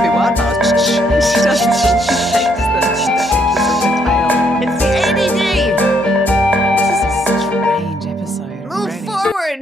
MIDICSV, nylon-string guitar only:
0, 0, Header, 1, 2, 480
1, 0, Start_track
1, 0, Tempo, 492611
1, 361, Time_signature, 6, 3, 24, 8
1, 9079, End_track
2, 0, Start_track
2, 0, Title_t, "Nylon-string guitar"
2, 0, Program_c, 0, 24
2, 0, Note_on_c, 0, 55, 54
2, 98, Note_off_c, 0, 55, 0
2, 101, Note_on_c, 0, 50, 51
2, 109, Note_on_c, 0, 58, 53
2, 110, Note_on_c, 0, 55, 49
2, 346, Note_on_c, 0, 43, 62
2, 493, Note_off_c, 0, 50, 0
2, 495, Note_off_c, 0, 58, 0
2, 497, Note_off_c, 0, 55, 0
2, 582, Note_on_c, 0, 50, 49
2, 587, Note_on_c, 0, 55, 42
2, 595, Note_on_c, 0, 58, 54
2, 808, Note_off_c, 0, 50, 0
2, 818, Note_off_c, 0, 43, 0
2, 819, Note_off_c, 0, 55, 0
2, 820, Note_on_c, 0, 50, 52
2, 823, Note_off_c, 0, 58, 0
2, 830, Note_on_c, 0, 55, 41
2, 836, Note_on_c, 0, 58, 58
2, 1044, Note_off_c, 0, 50, 0
2, 1056, Note_on_c, 0, 50, 67
2, 1217, Note_off_c, 0, 55, 0
2, 1219, Note_off_c, 0, 58, 0
2, 1297, Note_off_c, 0, 50, 0
2, 1308, Note_on_c, 0, 50, 58
2, 1316, Note_on_c, 0, 58, 55
2, 1317, Note_on_c, 0, 55, 46
2, 1546, Note_off_c, 0, 50, 0
2, 1549, Note_off_c, 0, 55, 0
2, 1555, Note_off_c, 0, 58, 0
2, 1557, Note_on_c, 0, 50, 53
2, 1563, Note_on_c, 0, 55, 48
2, 1566, Note_on_c, 0, 58, 61
2, 1749, Note_off_c, 0, 50, 0
2, 1751, Note_off_c, 0, 55, 0
2, 1754, Note_off_c, 0, 58, 0
2, 1808, Note_on_c, 0, 41, 66
2, 2042, Note_on_c, 0, 53, 56
2, 2045, Note_on_c, 0, 57, 50
2, 2048, Note_on_c, 0, 60, 58
2, 2267, Note_off_c, 0, 41, 0
2, 2273, Note_off_c, 0, 53, 0
2, 2273, Note_off_c, 0, 60, 0
2, 2281, Note_off_c, 0, 57, 0
2, 2285, Note_on_c, 0, 53, 47
2, 2287, Note_on_c, 0, 60, 49
2, 2292, Note_on_c, 0, 57, 47
2, 2527, Note_on_c, 0, 48, 65
2, 2664, Note_off_c, 0, 53, 0
2, 2664, Note_off_c, 0, 60, 0
2, 2669, Note_off_c, 0, 57, 0
2, 2769, Note_on_c, 0, 53, 57
2, 2774, Note_on_c, 0, 57, 49
2, 2778, Note_on_c, 0, 60, 58
2, 2974, Note_off_c, 0, 53, 0
2, 2974, Note_off_c, 0, 60, 0
2, 2979, Note_off_c, 0, 57, 0
2, 2984, Note_on_c, 0, 53, 51
2, 2986, Note_off_c, 0, 48, 0
2, 2989, Note_on_c, 0, 60, 54
2, 2990, Note_on_c, 0, 57, 49
2, 3181, Note_off_c, 0, 53, 0
2, 3181, Note_off_c, 0, 60, 0
2, 3183, Note_off_c, 0, 57, 0
2, 3234, Note_on_c, 0, 40, 64
2, 3480, Note_on_c, 0, 52, 46
2, 3485, Note_on_c, 0, 56, 46
2, 3487, Note_on_c, 0, 59, 53
2, 3698, Note_off_c, 0, 40, 0
2, 3721, Note_off_c, 0, 52, 0
2, 3722, Note_off_c, 0, 56, 0
2, 3729, Note_off_c, 0, 59, 0
2, 3731, Note_on_c, 0, 52, 51
2, 3736, Note_on_c, 0, 56, 45
2, 3741, Note_on_c, 0, 59, 55
2, 3980, Note_on_c, 0, 47, 69
2, 4108, Note_off_c, 0, 52, 0
2, 4108, Note_off_c, 0, 56, 0
2, 4113, Note_off_c, 0, 59, 0
2, 4215, Note_on_c, 0, 52, 56
2, 4217, Note_on_c, 0, 56, 48
2, 4221, Note_on_c, 0, 59, 60
2, 4431, Note_off_c, 0, 47, 0
2, 4442, Note_off_c, 0, 56, 0
2, 4443, Note_off_c, 0, 52, 0
2, 4453, Note_off_c, 0, 59, 0
2, 4453, Note_on_c, 0, 52, 53
2, 4455, Note_on_c, 0, 56, 50
2, 4464, Note_on_c, 0, 59, 56
2, 4637, Note_off_c, 0, 52, 0
2, 4637, Note_off_c, 0, 56, 0
2, 4643, Note_off_c, 0, 59, 0
2, 4678, Note_on_c, 0, 43, 67
2, 4926, Note_on_c, 0, 50, 55
2, 4932, Note_on_c, 0, 58, 60
2, 4933, Note_on_c, 0, 55, 45
2, 5140, Note_off_c, 0, 43, 0
2, 5147, Note_off_c, 0, 50, 0
2, 5149, Note_off_c, 0, 55, 0
2, 5153, Note_off_c, 0, 58, 0
2, 5158, Note_on_c, 0, 50, 50
2, 5162, Note_on_c, 0, 55, 46
2, 5165, Note_on_c, 0, 58, 53
2, 5364, Note_off_c, 0, 50, 0
2, 5376, Note_on_c, 0, 50, 68
2, 5541, Note_off_c, 0, 55, 0
2, 5543, Note_off_c, 0, 58, 0
2, 5620, Note_off_c, 0, 50, 0
2, 5631, Note_on_c, 0, 50, 55
2, 5636, Note_on_c, 0, 55, 52
2, 5644, Note_on_c, 0, 58, 58
2, 5871, Note_off_c, 0, 50, 0
2, 5874, Note_off_c, 0, 58, 0
2, 5876, Note_off_c, 0, 55, 0
2, 5882, Note_on_c, 0, 50, 56
2, 5888, Note_on_c, 0, 55, 48
2, 5888, Note_on_c, 0, 58, 54
2, 6117, Note_on_c, 0, 43, 72
2, 6262, Note_off_c, 0, 50, 0
2, 6264, Note_off_c, 0, 58, 0
2, 6265, Note_off_c, 0, 55, 0
2, 6347, Note_on_c, 0, 50, 51
2, 6352, Note_on_c, 0, 55, 48
2, 6358, Note_on_c, 0, 58, 55
2, 6580, Note_off_c, 0, 43, 0
2, 6581, Note_off_c, 0, 50, 0
2, 6590, Note_off_c, 0, 55, 0
2, 6591, Note_off_c, 0, 58, 0
2, 6593, Note_on_c, 0, 50, 51
2, 6600, Note_on_c, 0, 55, 46
2, 6605, Note_on_c, 0, 58, 49
2, 6840, Note_off_c, 0, 50, 0
2, 6852, Note_on_c, 0, 50, 66
2, 6982, Note_off_c, 0, 55, 0
2, 6983, Note_off_c, 0, 58, 0
2, 7054, Note_off_c, 0, 50, 0
2, 7066, Note_on_c, 0, 50, 54
2, 7071, Note_on_c, 0, 55, 52
2, 7079, Note_on_c, 0, 58, 58
2, 7300, Note_off_c, 0, 50, 0
2, 7304, Note_off_c, 0, 55, 0
2, 7311, Note_on_c, 0, 50, 48
2, 7314, Note_off_c, 0, 58, 0
2, 7318, Note_on_c, 0, 55, 46
2, 7325, Note_on_c, 0, 58, 54
2, 7505, Note_off_c, 0, 50, 0
2, 7507, Note_off_c, 0, 55, 0
2, 7513, Note_off_c, 0, 58, 0
2, 7560, Note_on_c, 0, 43, 61
2, 7799, Note_on_c, 0, 50, 45
2, 7800, Note_on_c, 0, 55, 39
2, 7805, Note_on_c, 0, 58, 47
2, 8024, Note_off_c, 0, 43, 0
2, 8024, Note_off_c, 0, 50, 0
2, 8028, Note_off_c, 0, 55, 0
2, 8036, Note_off_c, 0, 58, 0
2, 8036, Note_on_c, 0, 50, 42
2, 8043, Note_on_c, 0, 55, 39
2, 8047, Note_on_c, 0, 58, 44
2, 8272, Note_off_c, 0, 50, 0
2, 8283, Note_on_c, 0, 50, 60
2, 8423, Note_off_c, 0, 55, 0
2, 8428, Note_off_c, 0, 58, 0
2, 8503, Note_off_c, 0, 50, 0
2, 8513, Note_on_c, 0, 50, 49
2, 8517, Note_on_c, 0, 58, 57
2, 8521, Note_on_c, 0, 55, 47
2, 8743, Note_off_c, 0, 55, 0
2, 8745, Note_off_c, 0, 50, 0
2, 8747, Note_off_c, 0, 58, 0
2, 8754, Note_on_c, 0, 50, 40
2, 8757, Note_on_c, 0, 55, 40
2, 8764, Note_on_c, 0, 58, 52
2, 8949, Note_off_c, 0, 55, 0
2, 8950, Note_off_c, 0, 50, 0
2, 8951, Note_off_c, 0, 58, 0
2, 8997, Note_on_c, 0, 41, 57
2, 9079, Note_off_c, 0, 41, 0
2, 9079, End_track
0, 0, End_of_file